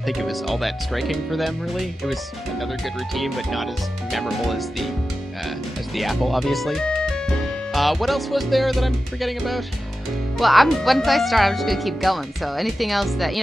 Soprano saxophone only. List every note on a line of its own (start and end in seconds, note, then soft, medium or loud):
6.45 6.67 B4 medium
6.66 6.79 C#5 medium
6.77 7.09 D#5 medium
7.10 7.28 C#5 medium
7.30 7.92 C#5 medium
10.35 10.41 A#4 medium
10.40 10.74 B4 medium
10.72 11.05 D#5 medium
11.04 11.27 F5 loud
11.25 11.91 F#5 medium